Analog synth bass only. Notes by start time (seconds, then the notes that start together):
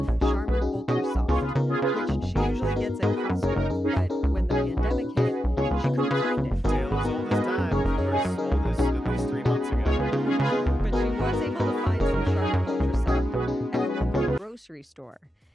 0.08 A#1
0.21 B1
0.48 B1
0.75 B2
0.88 B2
1.15 B1
1.29 C#2
1.42 C#2
1.55 C#3
1.82 C#3
2.09 C#2
2.23 F#1
2.35 G#1
2.62 G#1
2.89 G#2
3.03 G#2
3.30 F#2
3.43 F#1
3.56 F#1
3.70 F#2
3.97 F#2
4.23 C#2
4.37 A#1
4.50 B1
4.77 B1
5.04 B2
5.17 B2
5.44 B1
5.57 C#2
5.71 C#2
5.84 C#3
6.11 C#3
6.38 C#2
6.51 F#1
6.65 G#1
6.91 G#1
7.18 G#2
7.31 G#2
7.58 F#2
7.71 F#1
7.85 F#1
7.98 F#2
8.25 F#2
8.52 C#2
8.65 A#1
8.79 B1
9.06 B1
9.32 B2
9.46 B2
9.72 B1
9.86 C#2
9.99 C#2
10.13 C#3
10.40 C#3
10.66 C#2
10.80 F#1
10.93 G#1
11.20 G#1
11.46 G#2
11.60 G#2
11.87 F#2
12.00 F#1
12.13 F#1
12.27 F#2
12.53 F#2
12.80 C#2
12.94 A#1
13.07 B1
13.34 B1
13.61 B2
13.74 B2
14.01 B1
14.14 C#2
14.28 C#2